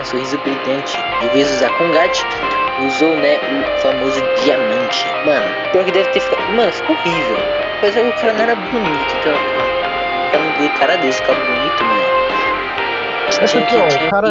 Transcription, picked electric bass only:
0, 0, Header, 1, 2, 480
1, 0, Start_track
1, 0, Tempo, 494641
1, 915, Time_signature, 4, 2, 24, 8
1, 8593, Tempo, 490196
1, 13744, End_track
2, 0, Start_track
2, 0, Title_t, "Picked electric bass"
2, 0, Program_c, 0, 34
2, 0, Note_on_c, 0, 34, 94
2, 126, Note_off_c, 0, 34, 0
2, 187, Note_on_c, 0, 34, 88
2, 363, Note_off_c, 0, 34, 0
2, 435, Note_on_c, 0, 34, 76
2, 608, Note_off_c, 0, 34, 0
2, 674, Note_on_c, 0, 29, 81
2, 847, Note_off_c, 0, 29, 0
2, 915, Note_on_c, 0, 31, 92
2, 1088, Note_off_c, 0, 31, 0
2, 1156, Note_on_c, 0, 31, 73
2, 1329, Note_off_c, 0, 31, 0
2, 1389, Note_on_c, 0, 31, 78
2, 1565, Note_off_c, 0, 31, 0
2, 1635, Note_on_c, 0, 31, 80
2, 1809, Note_off_c, 0, 31, 0
2, 1871, Note_on_c, 0, 31, 88
2, 2046, Note_off_c, 0, 31, 0
2, 2123, Note_on_c, 0, 31, 87
2, 2294, Note_off_c, 0, 31, 0
2, 2360, Note_on_c, 0, 38, 76
2, 2532, Note_off_c, 0, 38, 0
2, 2595, Note_on_c, 0, 29, 81
2, 2769, Note_off_c, 0, 29, 0
2, 2831, Note_on_c, 0, 29, 88
2, 3006, Note_off_c, 0, 29, 0
2, 3074, Note_on_c, 0, 39, 73
2, 3248, Note_off_c, 0, 39, 0
2, 3317, Note_on_c, 0, 29, 75
2, 3664, Note_off_c, 0, 29, 0
2, 3800, Note_on_c, 0, 29, 89
2, 3973, Note_off_c, 0, 29, 0
2, 4030, Note_on_c, 0, 29, 82
2, 4206, Note_off_c, 0, 29, 0
2, 4266, Note_on_c, 0, 29, 77
2, 4444, Note_off_c, 0, 29, 0
2, 4507, Note_on_c, 0, 38, 78
2, 4684, Note_off_c, 0, 38, 0
2, 4761, Note_on_c, 0, 36, 96
2, 4933, Note_off_c, 0, 36, 0
2, 4992, Note_on_c, 0, 36, 72
2, 5168, Note_off_c, 0, 36, 0
2, 5227, Note_on_c, 0, 36, 76
2, 5404, Note_off_c, 0, 36, 0
2, 5480, Note_on_c, 0, 36, 83
2, 5653, Note_off_c, 0, 36, 0
2, 5723, Note_on_c, 0, 36, 92
2, 5894, Note_off_c, 0, 36, 0
2, 5953, Note_on_c, 0, 36, 81
2, 6128, Note_off_c, 0, 36, 0
2, 6196, Note_on_c, 0, 31, 72
2, 6369, Note_off_c, 0, 31, 0
2, 6438, Note_on_c, 0, 34, 75
2, 6611, Note_off_c, 0, 34, 0
2, 6672, Note_on_c, 0, 34, 88
2, 6847, Note_off_c, 0, 34, 0
2, 6914, Note_on_c, 0, 32, 71
2, 7088, Note_off_c, 0, 32, 0
2, 7158, Note_on_c, 0, 38, 78
2, 7503, Note_off_c, 0, 38, 0
2, 7641, Note_on_c, 0, 39, 92
2, 7811, Note_off_c, 0, 39, 0
2, 7884, Note_on_c, 0, 39, 88
2, 8053, Note_off_c, 0, 39, 0
2, 8117, Note_on_c, 0, 39, 73
2, 8288, Note_off_c, 0, 39, 0
2, 8366, Note_on_c, 0, 39, 79
2, 8534, Note_off_c, 0, 39, 0
2, 8597, Note_on_c, 0, 29, 91
2, 8756, Note_off_c, 0, 29, 0
2, 8844, Note_on_c, 0, 29, 78
2, 9000, Note_off_c, 0, 29, 0
2, 9080, Note_on_c, 0, 29, 80
2, 9398, Note_off_c, 0, 29, 0
2, 9564, Note_on_c, 0, 39, 99
2, 9721, Note_off_c, 0, 39, 0
2, 9797, Note_on_c, 0, 29, 99
2, 9956, Note_off_c, 0, 29, 0
2, 10029, Note_on_c, 0, 29, 89
2, 10350, Note_off_c, 0, 29, 0
2, 10521, Note_on_c, 0, 29, 100
2, 10679, Note_off_c, 0, 29, 0
2, 10756, Note_on_c, 0, 29, 76
2, 10915, Note_off_c, 0, 29, 0
2, 10992, Note_on_c, 0, 29, 83
2, 11313, Note_off_c, 0, 29, 0
2, 11482, Note_on_c, 0, 39, 106
2, 11640, Note_off_c, 0, 39, 0
2, 11714, Note_on_c, 0, 29, 94
2, 11874, Note_off_c, 0, 29, 0
2, 11948, Note_on_c, 0, 29, 92
2, 12269, Note_off_c, 0, 29, 0
2, 12434, Note_on_c, 0, 31, 92
2, 12594, Note_off_c, 0, 31, 0
2, 12669, Note_on_c, 0, 31, 85
2, 12830, Note_off_c, 0, 31, 0
2, 12905, Note_on_c, 0, 31, 89
2, 13227, Note_off_c, 0, 31, 0
2, 13402, Note_on_c, 0, 41, 97
2, 13558, Note_off_c, 0, 41, 0
2, 13630, Note_on_c, 0, 31, 96
2, 13744, Note_off_c, 0, 31, 0
2, 13744, End_track
0, 0, End_of_file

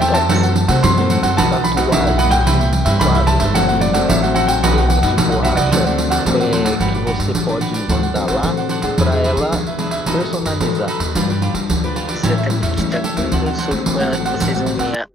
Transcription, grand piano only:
0, 0, Header, 1, 2, 480
1, 0, Start_track
1, 0, Tempo, 542495
1, 261, Time_signature, 4, 2, 24, 8
1, 13231, End_track
2, 0, Start_track
2, 0, Title_t, "Grand piano"
2, 0, Program_c, 0, 0
2, 5, Note_on_c, 0, 79, 79
2, 121, Note_on_c, 0, 81, 85
2, 124, Note_off_c, 0, 79, 0
2, 695, Note_off_c, 0, 81, 0
2, 733, Note_on_c, 0, 84, 88
2, 1214, Note_on_c, 0, 81, 92
2, 1231, Note_off_c, 0, 84, 0
2, 1450, Note_on_c, 0, 83, 77
2, 1464, Note_off_c, 0, 81, 0
2, 1505, Note_off_c, 0, 83, 0
2, 1697, Note_on_c, 0, 76, 75
2, 1922, Note_off_c, 0, 76, 0
2, 1929, Note_on_c, 0, 78, 76
2, 2039, Note_on_c, 0, 79, 97
2, 2058, Note_off_c, 0, 78, 0
2, 2650, Note_on_c, 0, 83, 90
2, 2668, Note_off_c, 0, 79, 0
2, 2878, Note_off_c, 0, 83, 0
2, 2891, Note_on_c, 0, 81, 90
2, 3136, Note_on_c, 0, 78, 81
2, 3143, Note_off_c, 0, 81, 0
2, 3368, Note_on_c, 0, 74, 76
2, 3385, Note_off_c, 0, 78, 0
2, 3613, Note_on_c, 0, 76, 71
2, 3621, Note_off_c, 0, 74, 0
2, 3845, Note_on_c, 0, 78, 72
2, 3863, Note_off_c, 0, 76, 0
2, 3955, Note_on_c, 0, 79, 80
2, 3963, Note_off_c, 0, 78, 0
2, 4322, Note_on_c, 0, 78, 76
2, 4338, Note_off_c, 0, 79, 0
2, 4801, Note_on_c, 0, 76, 71
2, 4825, Note_off_c, 0, 78, 0
2, 4845, Note_off_c, 0, 76, 0
2, 4914, Note_on_c, 0, 74, 66
2, 5611, Note_off_c, 0, 74, 0
2, 13231, End_track
0, 0, End_of_file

